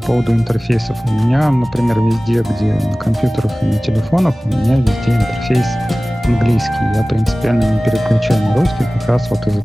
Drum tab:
CC |--------------|--------------|x-------------|--------------|
HH |x-x-x-x-x-x-x-|x-x-x---------|--x-x-x-x-x-x-|x-x-x-x-x-x-x-|
SD |--------------|------o-------|------o-------|--o---o---o---|
T1 |--------------|--------oo----|--------------|--------------|
T2 |--------------|----------o---|--------------|--------------|
FT |--------------|------------oo|--------------|--------------|
BD |--------------|--------------|o-o-----o-----|o-o-----o-----|